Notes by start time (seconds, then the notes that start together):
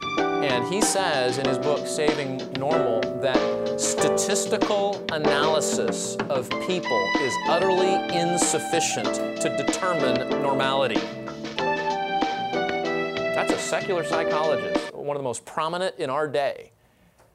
Already playing: E3 D4 G4 F#5 D6
0.02 F#1, kick
0.17 E3 D4 G4 F#5, kick, closed hi-hat, muted conga
0.35 muted fingered electric bass stroke, muted conga
0.49 G1 B5, kick, closed hi-hat, high conga
0.82 G5, muted fingered electric bass stroke, snare, closed hi-hat, muted conga, high conga
0.97 G1, muted conga
1.13 closed hi-hat, low conga
1.28 B1, snare, closed hi-hat
1.44 C2 C3 B3 F#4 D5 E5, kick, closed hi-hat, muted conga, low conga
1.61 snare, muted conga
1.76 closed hi-hat, high conga
1.94 high conga
2.07 snare, closed hi-hat
2.25 muted conga, high conga
2.39 muted fingered electric bass stroke, closed hi-hat, high conga, low conga
2.55 A1, kick
2.70 C3 B3 F#4 D5 E5, closed hi-hat, muted conga
2.89 muted conga
3.02 G1, kick, closed hi-hat, high conga
3.34 A#1 A#3 G#4 C5 D5, snare, closed hi-hat, high conga
3.51 A#1, muted conga
3.66 G1, closed hi-hat, low conga
3.83 snare
3.97 A1 A3 G4 B4 D5, closed hi-hat, muted conga, low conga
4.15 muted conga
4.29 muted fingered electric bass stroke, closed hi-hat, high conga
4.46 B1, closed hi-hat, high conga
4.61 snare, closed hi-hat, muted conga
4.78 muted conga, high conga
4.93 muted fingered electric bass stroke, closed hi-hat, high conga, low conga
5.09 B1, kick
5.24 A1 A3 G4 B4 D5, kick, snare, muted conga
5.41 A1, snare
5.55 high conga
5.72 C2, high tom
5.87 mid tom, muted conga, high conga
6.04 B1
6.19 A1, floor tom, low conga
6.35 B1, floor tom
6.50 C2 C3 A3 E4 D5 C6, kick, closed hi-hat, low conga
6.68 snare, muted conga
6.82 B5, closed hi-hat, high conga
6.99 high conga
7.14 snare, closed hi-hat, muted conga
7.31 muted conga, high conga
7.45 C3 A3 E4 D5 A5, muted fingered electric bass stroke, closed hi-hat, high conga, low conga
7.62 D2, kick
7.77 C3 A3 D4 D5 G5, closed hi-hat
7.85 E4
7.94 muted fingered electric bass stroke, muted conga
8.09 D2, kick, closed hi-hat, high conga
8.41 snare, closed hi-hat, muted conga, high conga
8.58 muted conga
8.73 B1, closed hi-hat, low conga
8.89 E5
9.03 C2 C3 A3 E4 D5, closed hi-hat, muted conga, low conga
9.21 muted conga
9.36 closed hi-hat, high conga
9.53 high conga
9.68 snare, closed hi-hat, muted conga
9.84 high conga
9.99 C3 A3 E4 D5, muted fingered electric bass stroke, closed hi-hat, high conga, low conga
10.16 C2, kick
10.30 A1 C3 A3 E4 D5, kick, closed hi-hat, muted conga
10.48 muted conga
10.63 kick, closed hi-hat, high conga
10.79 B1
10.95 snare, closed hi-hat, muted conga, high conga
11.11 C2, muted conga
11.27 D2, open hi-hat, low conga
11.44 snare
11.57 E2 E3 B3 G4 C5 A5, kick, closed hi-hat, muted conga, low conga
11.67 D5
11.75 snare, muted conga
11.84 A5
11.89 G5, closed hi-hat, high conga
12.07 high conga
12.21 muted fingered electric bass stroke, snare, closed hi-hat, muted conga
12.38 B1, high conga
12.53 E3 B3 G4 D5 F#5, closed hi-hat, high conga, low conga
12.69 kick
12.84 E3 B3 G4 E5, closed hi-hat, muted conga
13.01 muted fingered electric bass stroke, muted conga
13.17 B1, kick, closed hi-hat, high conga
13.49 snare, closed hi-hat, high conga
13.65 muted conga
13.80 D2, closed hi-hat, low conga
13.97 D5
14.11 E2 E3 B3 G4 D5, closed hi-hat, low conga
14.29 snare, muted conga
14.43 closed hi-hat, high conga
14.60 high conga
14.75 snare, closed hi-hat, muted conga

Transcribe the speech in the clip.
And he says in his book, Saving Normal, that statistical analysis of people is utterly insufficient to determine normality. That's a secular psychologist, one of the most prominent in our day.